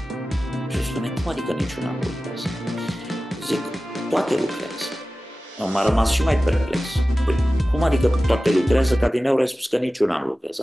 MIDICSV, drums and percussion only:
0, 0, Header, 1, 2, 480
1, 0, Start_track
1, 0, Tempo, 428571
1, 831, Time_signature, 4, 2, 24, 8
1, 10179, End_track
2, 0, Start_track
2, 0, Title_t, "Drums"
2, 112, Note_on_c, 9, 42, 67
2, 224, Note_off_c, 9, 42, 0
2, 351, Note_on_c, 9, 36, 97
2, 351, Note_on_c, 9, 38, 54
2, 351, Note_on_c, 9, 42, 81
2, 463, Note_off_c, 9, 36, 0
2, 463, Note_off_c, 9, 38, 0
2, 463, Note_off_c, 9, 42, 0
2, 592, Note_on_c, 9, 42, 66
2, 704, Note_off_c, 9, 42, 0
2, 832, Note_on_c, 9, 36, 93
2, 832, Note_on_c, 9, 38, 60
2, 832, Note_on_c, 9, 42, 78
2, 944, Note_off_c, 9, 36, 0
2, 944, Note_off_c, 9, 38, 0
2, 944, Note_off_c, 9, 42, 0
2, 1072, Note_on_c, 9, 42, 67
2, 1184, Note_off_c, 9, 42, 0
2, 1312, Note_on_c, 9, 36, 99
2, 1312, Note_on_c, 9, 38, 63
2, 1312, Note_on_c, 9, 42, 79
2, 1424, Note_off_c, 9, 36, 0
2, 1424, Note_off_c, 9, 38, 0
2, 1424, Note_off_c, 9, 42, 0
2, 1435, Note_on_c, 9, 42, 49
2, 1495, Note_off_c, 9, 42, 0
2, 1495, Note_on_c, 9, 42, 65
2, 1553, Note_off_c, 9, 42, 0
2, 1553, Note_on_c, 9, 42, 68
2, 1665, Note_off_c, 9, 42, 0
2, 1791, Note_on_c, 9, 36, 97
2, 1793, Note_on_c, 9, 38, 66
2, 1793, Note_on_c, 9, 42, 80
2, 1903, Note_off_c, 9, 36, 0
2, 1905, Note_off_c, 9, 38, 0
2, 1905, Note_off_c, 9, 42, 0
2, 2033, Note_on_c, 9, 42, 66
2, 2145, Note_off_c, 9, 42, 0
2, 2270, Note_on_c, 9, 36, 101
2, 2272, Note_on_c, 9, 38, 69
2, 2272, Note_on_c, 9, 42, 78
2, 2382, Note_off_c, 9, 36, 0
2, 2384, Note_off_c, 9, 38, 0
2, 2384, Note_off_c, 9, 42, 0
2, 2511, Note_on_c, 9, 42, 67
2, 2623, Note_off_c, 9, 42, 0
2, 2750, Note_on_c, 9, 36, 97
2, 2752, Note_on_c, 9, 38, 74
2, 2752, Note_on_c, 9, 42, 77
2, 2862, Note_off_c, 9, 36, 0
2, 2864, Note_off_c, 9, 38, 0
2, 2864, Note_off_c, 9, 42, 0
2, 2993, Note_on_c, 9, 38, 78
2, 2993, Note_on_c, 9, 42, 64
2, 3105, Note_off_c, 9, 38, 0
2, 3105, Note_off_c, 9, 42, 0
2, 3230, Note_on_c, 9, 36, 102
2, 3231, Note_on_c, 9, 38, 77
2, 3231, Note_on_c, 9, 42, 80
2, 3342, Note_off_c, 9, 36, 0
2, 3343, Note_off_c, 9, 38, 0
2, 3343, Note_off_c, 9, 42, 0
2, 3353, Note_on_c, 9, 42, 49
2, 3412, Note_off_c, 9, 42, 0
2, 3412, Note_on_c, 9, 42, 62
2, 3471, Note_off_c, 9, 42, 0
2, 3471, Note_on_c, 9, 38, 82
2, 3471, Note_on_c, 9, 42, 66
2, 3583, Note_off_c, 9, 38, 0
2, 3583, Note_off_c, 9, 42, 0
2, 3709, Note_on_c, 9, 36, 97
2, 3711, Note_on_c, 9, 38, 85
2, 3711, Note_on_c, 9, 42, 76
2, 3821, Note_off_c, 9, 36, 0
2, 3823, Note_off_c, 9, 38, 0
2, 3823, Note_off_c, 9, 42, 0
2, 3950, Note_on_c, 9, 38, 83
2, 3950, Note_on_c, 9, 42, 65
2, 4062, Note_off_c, 9, 38, 0
2, 4062, Note_off_c, 9, 42, 0
2, 4189, Note_on_c, 9, 36, 104
2, 4190, Note_on_c, 9, 38, 86
2, 4190, Note_on_c, 9, 42, 80
2, 4301, Note_off_c, 9, 36, 0
2, 4302, Note_off_c, 9, 38, 0
2, 4302, Note_off_c, 9, 42, 0
2, 4428, Note_on_c, 9, 38, 89
2, 4428, Note_on_c, 9, 42, 64
2, 4540, Note_off_c, 9, 38, 0
2, 4540, Note_off_c, 9, 42, 0
2, 4669, Note_on_c, 9, 36, 97
2, 4669, Note_on_c, 9, 38, 94
2, 4669, Note_on_c, 9, 42, 79
2, 4781, Note_off_c, 9, 36, 0
2, 4781, Note_off_c, 9, 38, 0
2, 4781, Note_off_c, 9, 42, 0
2, 4790, Note_on_c, 9, 38, 83
2, 4902, Note_off_c, 9, 38, 0
2, 4910, Note_on_c, 9, 38, 95
2, 4910, Note_on_c, 9, 42, 63
2, 5022, Note_off_c, 9, 38, 0
2, 5022, Note_off_c, 9, 42, 0
2, 5032, Note_on_c, 9, 38, 84
2, 5144, Note_off_c, 9, 38, 0
2, 5149, Note_on_c, 9, 36, 103
2, 5150, Note_on_c, 9, 38, 96
2, 5150, Note_on_c, 9, 42, 77
2, 5261, Note_off_c, 9, 36, 0
2, 5262, Note_off_c, 9, 38, 0
2, 5262, Note_off_c, 9, 42, 0
2, 5271, Note_on_c, 9, 38, 87
2, 5271, Note_on_c, 9, 42, 48
2, 5329, Note_off_c, 9, 42, 0
2, 5329, Note_on_c, 9, 42, 63
2, 5383, Note_off_c, 9, 38, 0
2, 5390, Note_off_c, 9, 42, 0
2, 5390, Note_on_c, 9, 38, 101
2, 5390, Note_on_c, 9, 42, 64
2, 5502, Note_off_c, 9, 38, 0
2, 5502, Note_off_c, 9, 42, 0
2, 5511, Note_on_c, 9, 38, 89
2, 5623, Note_off_c, 9, 38, 0
2, 6350, Note_on_c, 9, 48, 61
2, 6462, Note_off_c, 9, 48, 0
2, 6471, Note_on_c, 9, 47, 75
2, 6583, Note_off_c, 9, 47, 0
2, 6589, Note_on_c, 9, 42, 85
2, 6589, Note_on_c, 9, 49, 108
2, 6590, Note_on_c, 9, 36, 118
2, 6701, Note_off_c, 9, 42, 0
2, 6701, Note_off_c, 9, 49, 0
2, 6702, Note_off_c, 9, 36, 0
2, 6831, Note_on_c, 9, 42, 73
2, 6943, Note_off_c, 9, 42, 0
2, 7069, Note_on_c, 9, 42, 84
2, 7181, Note_off_c, 9, 42, 0
2, 7193, Note_on_c, 9, 42, 54
2, 7252, Note_off_c, 9, 42, 0
2, 7252, Note_on_c, 9, 42, 69
2, 7310, Note_on_c, 9, 46, 93
2, 7364, Note_off_c, 9, 42, 0
2, 7422, Note_off_c, 9, 46, 0
2, 7551, Note_on_c, 9, 38, 123
2, 7551, Note_on_c, 9, 42, 85
2, 7663, Note_off_c, 9, 38, 0
2, 7663, Note_off_c, 9, 42, 0
2, 7790, Note_on_c, 9, 42, 71
2, 7902, Note_off_c, 9, 42, 0
2, 8031, Note_on_c, 9, 42, 85
2, 8143, Note_off_c, 9, 42, 0
2, 8153, Note_on_c, 9, 76, 61
2, 8265, Note_off_c, 9, 76, 0
2, 8272, Note_on_c, 9, 42, 68
2, 8384, Note_off_c, 9, 42, 0
2, 8510, Note_on_c, 9, 36, 121
2, 8511, Note_on_c, 9, 42, 85
2, 8622, Note_off_c, 9, 36, 0
2, 8623, Note_off_c, 9, 42, 0
2, 8750, Note_on_c, 9, 42, 68
2, 8862, Note_off_c, 9, 42, 0
2, 8991, Note_on_c, 9, 42, 83
2, 9103, Note_off_c, 9, 42, 0
2, 9113, Note_on_c, 9, 42, 50
2, 9113, Note_on_c, 9, 76, 78
2, 9172, Note_off_c, 9, 42, 0
2, 9172, Note_on_c, 9, 42, 66
2, 9225, Note_off_c, 9, 76, 0
2, 9232, Note_on_c, 9, 46, 92
2, 9284, Note_off_c, 9, 42, 0
2, 9344, Note_off_c, 9, 46, 0
2, 9472, Note_on_c, 9, 38, 124
2, 9472, Note_on_c, 9, 42, 84
2, 9584, Note_off_c, 9, 38, 0
2, 9584, Note_off_c, 9, 42, 0
2, 9711, Note_on_c, 9, 42, 69
2, 9823, Note_off_c, 9, 42, 0
2, 9833, Note_on_c, 9, 76, 59
2, 9945, Note_off_c, 9, 76, 0
2, 9951, Note_on_c, 9, 42, 82
2, 10063, Note_off_c, 9, 42, 0
2, 10179, End_track
0, 0, End_of_file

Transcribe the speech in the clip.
Și spune, cum adică niciuna nu lucrează? Zic, toate lucrează. M-a rămas și mai perplex. Păi, cum adică toate lucrează? Ca din eu a spus că niciuna nu lucrează.